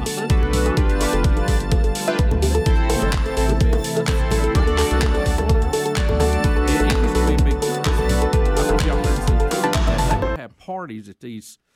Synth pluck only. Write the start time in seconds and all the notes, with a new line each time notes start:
0.06 A4
0.30 A4
0.42 A4
0.66 A4
0.77 A4
1.01 A4
1.13 A4
1.37 A4
1.48 A4
1.72 A4
1.84 A4
2.07 E5
2.19 B4
2.31 A4
2.42 G4
2.55 A4
2.66 A4
2.90 A4
3.02 A4
3.26 A4
3.37 A4
3.61 A4
3.73 A4
3.97 A4
4.08 A4
4.31 A4
4.44 A4
4.67 A4
4.78 A4
5.02 A4
5.14 A4
5.38 A4
5.49 A4
5.73 A4
5.85 A4
6.09 A4
6.20 A4
6.44 A4
6.56 A4
6.80 A4
6.91 A4
7.15 A4
7.27 A4
7.51 A4
7.62 A4
7.86 A4
7.98 A4
8.22 A4
8.33 A4
8.57 A4
8.69 A4
8.93 A4
9.04 A4
9.28 A4
9.40 A4
9.63 A5
9.75 E5
9.87 E5
9.98 A5
10.11 A5